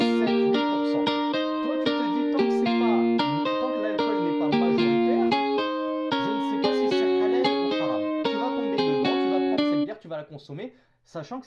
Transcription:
0.01 A#3 F4
0.27 A#3 G4
0.54 D4 A#4
1.07 D4 A#4
1.34 D#4 C5
1.86 D4 A#4
2.39 A#3 G4
2.66 A#3 F4
3.19 D4 A#4
3.45 D#4 C5
3.99 D4 A#4
4.53 A#3 G4
4.78 A#3 F4
5.32 C#4 G#4
5.58 D#4 C5
6.12 C#4 A#4
6.64 C4 G#4
6.91 C#4 F#4
7.44 C#4 G#4
7.71 D#4 C5
8.25 C#4 A#4
8.78 C4 G#4
9.05 C#4 F#4
9.58 D4

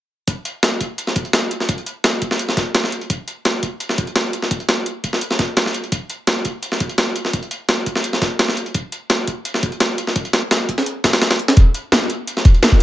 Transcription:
0.28 kick, closed hi-hat
0.45 closed hi-hat
0.63 snare, closed hi-hat
0.81 kick, closed hi-hat
0.98 closed hi-hat
1.07 snare
1.16 kick, closed hi-hat
1.25 closed hi-hat
1.33 snare, closed hi-hat
1.51 closed hi-hat
1.60 snare
1.69 kick, closed hi-hat
1.78 closed hi-hat
1.86 closed hi-hat
2.04 snare, closed hi-hat
2.22 kick, closed hi-hat
2.31 snare
2.39 closed hi-hat
2.49 snare
2.57 kick, snare, closed hi-hat
2.75 snare, closed hi-hat
2.84 snare
2.92 closed hi-hat
3.01 closed hi-hat
3.10 kick, closed hi-hat
3.28 closed hi-hat
3.45 snare, closed hi-hat
3.63 kick, closed hi-hat
3.80 closed hi-hat
3.89 snare
3.98 kick, closed hi-hat
4.07 closed hi-hat
4.16 snare, closed hi-hat
4.33 closed hi-hat
4.42 snare
4.51 kick, closed hi-hat
4.60 closed hi-hat
4.69 snare, closed hi-hat
4.86 closed hi-hat
5.04 kick, closed hi-hat
5.13 snare
5.21 closed hi-hat
5.31 snare
5.39 kick, snare, closed hi-hat
5.57 snare, closed hi-hat
5.66 snare
5.74 closed hi-hat
5.84 closed hi-hat
5.92 kick, closed hi-hat
6.10 closed hi-hat
6.27 snare, closed hi-hat
6.45 kick, closed hi-hat
6.63 closed hi-hat
6.72 snare
6.80 kick, closed hi-hat
6.89 closed hi-hat
6.98 snare, closed hi-hat
7.16 closed hi-hat
7.25 snare
7.33 kick, closed hi-hat
7.43 closed hi-hat
7.51 closed hi-hat
7.69 snare, closed hi-hat
7.86 kick, closed hi-hat
7.96 snare
8.04 closed hi-hat
8.13 snare
8.22 kick, snare, closed hi-hat
8.39 snare, closed hi-hat
8.48 snare
8.57 closed hi-hat
8.66 closed hi-hat
8.74 kick, closed hi-hat
8.92 closed hi-hat
9.10 snare, closed hi-hat
9.27 kick, closed hi-hat
9.45 closed hi-hat
9.54 snare
9.63 kick, closed hi-hat
9.72 closed hi-hat
9.80 snare, closed hi-hat
9.98 closed hi-hat
10.07 snare
10.16 kick, closed hi-hat
10.25 closed hi-hat
10.33 snare, closed hi-hat
10.51 snare, closed hi-hat
10.69 kick, closed hi-hat
10.78 snare
10.86 closed hi-hat
11.04 kick, snare, closed hi-hat
11.13 snare, closed hi-hat
11.22 snare, closed hi-hat
11.31 snare, closed hi-hat
11.39 closed hi-hat
11.48 snare, closed hi-hat
11.57 kick, closed hi-hat
11.74 closed hi-hat
11.92 snare, closed hi-hat
12.10 closed hi-hat
12.27 closed hi-hat
12.37 snare
12.45 kick, closed hi-hat
12.54 closed hi-hat
12.63 snare, closed hi-hat
12.72 kick

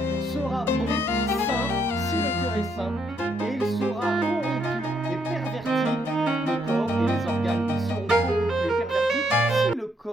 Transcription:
Already playing: E2 C4 C5
0.08 G3
0.27 E2
0.48 G3
0.67 D#2 A3 C4 C5
0.88 A3 D#4 D#5
1.07 C#2 A#3 F4 F5
1.28 A#3 G4 G5
1.39 G#4 G#5
1.49 C2 A#3 E4 E5
1.69 A#3 G4 G5
1.91 F2 F4 F5
2.12 G#3
2.33 F2 F3
2.55 G#3
2.76 F2 A#3
2.97 C4
3.08 C#4
3.18 G#2 F4 C5 G#5
3.39 D#4 C5 G#5
3.59 G#2 G#4 C5 G#5
3.81 G4 C5 G#5
4.01 G#2 F4 C5 G#5
4.21 D#4 C5 G#5
4.42 C3 D#4 D#5 G#5
4.63 F4 D#5 G#5
4.83 C3 D#4 D#5 G#5
5.04 D#5 G#5
5.25 C3 D#5 G#5
5.45 D#5 G#5
5.65 D#3 C4 D#5 G5
5.85 A#3 D#5 G5
6.06 D#3 D#4 D#5 G5
6.26 C#4 D#5 G5
6.47 D#3 C4 D#5 G5
6.67 A#3 D#5 G5
6.87 G2 A#3 D#5 G5
7.07 C4 D#5 G5
7.28 G2 A#3 D#5 G5
7.48 D#5 G5
7.69 G2 D#5 G5
7.89 D#5 G5
8.09 F2 A#4 F5 G#5
8.29 G#4
8.49 C5
8.69 A#4
8.90 C5
9.10 C#5
9.30 A#2 D5 F5 G#5
9.51 C5

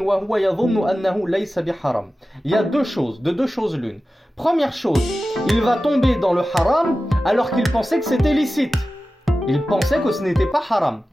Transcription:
0.62 F3 A3 C4 E4
2.52 G3 A#3 C4 E4
4.95 F3 A3 C4 E4 F4, kick, crash
5.09 G4
5.23 A4
5.36 F3 A3 C4 G4
5.49 C5, finger snap, kick
5.63 F3 A3 C4 F4 D5
5.77 D5
6.03 C5, kick
6.57 finger snap, kick
6.84 G3 A#3 C4 E4
7.11 C5, kick
7.52 G3 A#3 C4 E4
7.65 finger snap, kick
7.93 A4
8.06 G3 A#3 C4 E4
8.20 G4, kick
8.73 finger snap, kick
9.27 F3 A3 C4 E4 F4, kick
9.42 G4
9.55 A4
9.68 F3 A3 C4 E4
9.82 C5, finger snap, kick
9.95 F3 A3 C4 E4 D5
10.09 D5
10.36 C5, kick

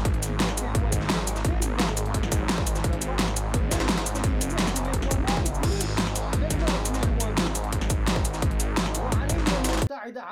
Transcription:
0.05 G#1, kick, closed hi-hat
0.14 closed hi-hat
0.23 closed hi-hat, cabasa
0.40 snare, closed hi-hat
0.49 snare
0.57 closed hi-hat, cabasa
0.75 kick, closed hi-hat
0.92 G#1, kick, closed hi-hat, cabasa
1.01 snare
1.10 snare, closed hi-hat
1.27 closed hi-hat, cabasa
1.36 snare, cabasa
1.45 G#1, kick, closed hi-hat
1.62 closed hi-hat, cabasa
1.79 snare, closed hi-hat
1.88 snare
1.97 closed hi-hat, cabasa
2.06 closed hi-hat
2.14 kick, closed hi-hat
2.23 snare
2.32 G#1, kick, closed hi-hat, cabasa
2.49 snare, closed hi-hat
2.58 kick
2.67 closed hi-hat, cabasa
2.75 snare, cabasa
2.84 G#1, kick, closed hi-hat
2.93 closed hi-hat
3.02 closed hi-hat, cabasa
3.19 snare, closed hi-hat
3.28 snare
3.36 closed hi-hat, cabasa
3.54 kick, closed hi-hat
3.71 G#1, kick, snare, closed hi-hat, cabasa
3.80 snare, closed hi-hat
3.89 snare, closed hi-hat
3.98 snare, closed hi-hat
4.06 closed hi-hat, cabasa
4.15 snare, cabasa
4.24 G#1, kick, closed hi-hat
4.41 F#1, closed hi-hat, cabasa
4.50 cabasa
4.59 snare, closed hi-hat
4.67 snare, cabasa
4.76 closed hi-hat, cabasa
4.85 closed hi-hat
4.93 kick, closed hi-hat
5.02 snare
5.11 kick, closed hi-hat, cabasa
5.28 snare, closed hi-hat
5.37 kick
5.46 closed hi-hat, cabasa
5.55 cabasa
5.63 G#1, kick, closed hi-hat, crash
5.72 closed hi-hat
5.81 closed hi-hat, cabasa
5.98 snare, closed hi-hat
6.07 snare
6.16 closed hi-hat, cabasa
6.33 kick, closed hi-hat
6.50 G#1, kick, closed hi-hat, cabasa
6.59 snare
6.68 snare, closed hi-hat
6.85 closed hi-hat, cabasa
6.94 snare, cabasa
7.03 G#1, kick, closed hi-hat
7.20 closed hi-hat, cabasa
7.38 snare, closed hi-hat
7.46 snare
7.55 closed hi-hat, cabasa
7.64 closed hi-hat
7.72 kick, closed hi-hat
7.81 snare
7.90 G#1, kick, closed hi-hat, cabasa
8.07 snare, closed hi-hat
8.16 kick
8.25 closed hi-hat, cabasa
8.34 snare, cabasa
8.42 G#1, kick, closed hi-hat
8.51 closed hi-hat
8.60 closed hi-hat, cabasa
8.77 snare, closed hi-hat
8.86 snare
8.95 closed hi-hat, cabasa
9.12 kick, closed hi-hat
9.29 G#1, kick, closed hi-hat, cabasa
9.38 snare
9.47 snare, closed hi-hat
9.64 snare, closed hi-hat, cabasa
9.69 snare, closed hi-hat
9.73 snare, closed hi-hat, cabasa
9.77 snare, closed hi-hat
9.82 kick, closed hi-hat

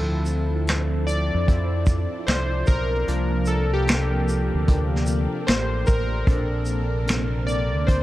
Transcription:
Already playing: D2 F3 C4 D4 E4 A4
0.26 shaker
0.67 finger snap, snare, closed hi-hat
1.07 D5, shaker
1.35 F2
1.48 F3 C4 E4, kick, closed hi-hat
1.86 kick, shaker
2.27 C2 C5, finger snap, snare, closed hi-hat
2.67 B1 A#4, kick, shaker
3.07 C2 C3 F3 A#3 D4, closed hi-hat
3.46 A4, shaker
3.73 G4
3.87 finger snap, snare, closed hi-hat
4.29 shaker
4.54 D2
4.67 F3 A#3 D4, kick, closed hi-hat
4.96 snare
5.06 shaker
5.47 A1 C5, finger snap, snare, closed hi-hat
5.87 A1 A#4, kick, closed hi-hat, shaker
6.27 A#1 C3 C4 D4 A4, kick, closed hi-hat
6.66 shaker
7.07 finger snap, snare, closed hi-hat
7.47 D5, shaker
7.75 D2
7.87 C5, kick, closed hi-hat

